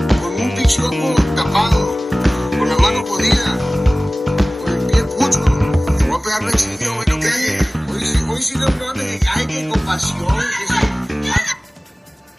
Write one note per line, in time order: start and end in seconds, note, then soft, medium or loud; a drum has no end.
0.00 0.18 D#2 medium
0.00 1.67 D4 medium
0.00 1.68 F4 medium
0.00 1.68 G4 medium
0.00 1.68 A#4 medium
0.10 kick loud
0.10 snare loud
0.10 clap medium
0.38 0.58 G2 medium
0.38 closed hi-hat medium
0.51 closed hi-hat soft
0.64 kick loud
0.64 closed hi-hat medium
0.78 0.88 D#2 loud
0.78 closed hi-hat soft
0.91 1.12 D#3 loud
0.91 closed hi-hat medium
1.05 closed hi-hat soft
1.18 1.38 D#2 medium
1.18 kick loud
1.18 snare loud
1.18 clap medium
1.32 closed hi-hat soft
1.45 1.65 F#1 medium
1.45 open hi-hat medium
1.58 closed hi-hat medium
1.71 1.82 G1 loud
1.71 5.96 D4 medium
1.71 5.96 F#4 medium
1.71 5.96 A4 medium
1.71 5.96 B4 medium
1.71 kick loud
1.71 closed hi-hat loud
1.85 closed hi-hat soft
1.99 closed hi-hat medium
2.12 2.22 B1 medium
2.12 closed hi-hat medium
2.25 2.46 B1 medium
2.25 kick loud
2.25 snare loud
2.25 clap loud
2.39 closed hi-hat soft
2.52 2.72 D2 medium
2.52 closed hi-hat medium
2.66 closed hi-hat soft
2.79 2.99 G2 loud
2.79 kick loud
2.79 closed hi-hat medium
2.93 closed hi-hat soft
3.06 closed hi-hat medium
3.19 3.29 D2 medium
3.19 closed hi-hat medium
3.32 kick loud
3.32 snare loud
3.32 clap medium
3.46 3.56 B1 medium
3.46 closed hi-hat soft
3.59 3.69 F1 medium
3.59 open hi-hat medium
3.72 3.83 F#1 medium
3.72 closed hi-hat medium
3.86 4.06 G1 loud
3.86 kick loud
3.86 closed hi-hat medium
4.00 closed hi-hat soft
4.13 closed hi-hat medium
4.26 4.47 G1 loud
4.26 closed hi-hat medium
4.39 kick loud
4.39 snare loud
4.39 clap loud
4.53 closed hi-hat soft
4.66 4.87 B1 medium
4.66 closed hi-hat medium
4.80 closed hi-hat soft
4.93 5.03 F#1 loud
4.93 kick loud
4.93 closed hi-hat medium
5.07 closed hi-hat soft
5.20 5.30 F#2 medium
5.20 closed hi-hat medium
5.34 5.44 F#1 medium
5.34 closed hi-hat medium
5.47 5.57 G1 loud
5.47 kick loud
5.47 high tom medium
5.60 5.70 G1 medium
5.60 mid tom medium
5.74 mid tom loud
5.87 5.97 F#1 medium
5.87 floor tom loud
6.00 6.11 D#2 loud
6.00 kick loud
6.00 closed hi-hat medium
6.27 closed hi-hat medium
6.41 6.51 G2 medium
6.41 closed hi-hat medium
6.54 6.74 G2 medium
6.54 kick loud
6.54 snare loud
6.54 clap medium
6.80 7.01 A#2 medium
6.80 closed hi-hat medium
6.94 closed hi-hat soft
7.07 7.28 D#3 medium
7.07 kick loud
7.07 closed hi-hat medium
7.21 closed hi-hat soft
7.35 closed hi-hat medium
7.48 7.58 G2 medium
7.48 closed hi-hat soft
7.61 kick loud
7.61 snare loud
7.61 clap medium
7.74 7.85 D#2 medium
7.88 7.98 C#2 medium
7.88 closed hi-hat medium
8.01 8.11 D2 medium
8.01 closed hi-hat medium
8.14 8.35 D#2 loud
8.14 kick loud
8.14 closed hi-hat medium
8.41 closed hi-hat medium
8.55 8.75 D#2 medium
8.55 closed hi-hat medium
8.68 kick loud
8.68 snare loud
8.68 clap medium
8.95 9.15 G2 medium
8.95 closed hi-hat medium
9.08 closed hi-hat soft
9.21 kick loud
9.21 closed hi-hat medium
9.36 9.46 D#2 medium
9.36 closed hi-hat soft
9.49 9.69 D#3 loud
9.49 closed hi-hat medium
9.62 closed hi-hat soft
9.75 9.95 D#2 medium
9.75 kick loud
9.75 snare loud
9.75 clap medium
9.88 closed hi-hat soft
10.02 10.22 F#1 medium
10.02 closed hi-hat medium
10.15 closed hi-hat soft
10.29 10.39 G1 loud
10.29 kick medium
10.29 closed hi-hat medium
10.43 closed hi-hat soft
10.56 closed hi-hat medium
10.69 10.79 B1 medium
10.69 closed hi-hat medium
10.82 11.03 B1 medium
10.82 kick loud
10.82 snare loud
10.82 clap medium
10.96 closed hi-hat soft
11.09 11.30 D2 medium
11.09 closed hi-hat medium
11.23 closed hi-hat soft